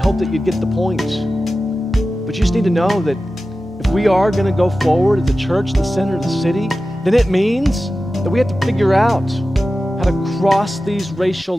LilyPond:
<<
  \new Staff \with { instrumentName = "Felt piano" } { \clef bass \time 4/4 \key c \mixolydian \tempo 4 = 63 d,8 a,8 d4 a8 f4. | c,8 g,8 c4 g8 e4. | g,,8 g,8 c4 g8 e4. | }
  \new DrumStaff \with { instrumentName = "Drums" } \drummode { \time 4/4 <hh bd>8 hh8 <hh ss>8 hh8 <hh bd>8 <hh bd>8 <hh ss>8 hh8 | <hh bd>8 hh8 <hh ss>8 <hh bd>8 <hh bd>8 hh8 <hh ss>8 <hh bd>8 | <hh bd>8 hh8 <hh ss>8 hh8 <hh bd>8 <hh bd>8 <hh ss>8 hh8 | }
>>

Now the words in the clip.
hope that you'd get the point. But you just need to know that if we are going to go forward as a church the center of the city, then it means that we have to figure out how to cross these racial